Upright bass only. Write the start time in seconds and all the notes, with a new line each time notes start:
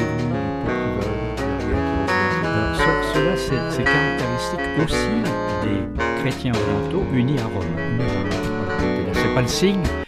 Already playing: D#2
0.66 B1
1.72 E2
2.78 G#1
3.47 C2
3.83 C#2
4.65 D#2
4.77 B1
4.89 A#1
5.95 D#2
7.02 F#2
8.08 B2
8.18 A2
8.32 F#2
8.44 A2
8.78 F#2
9.13 B1
9.48 C#2
9.84 D#2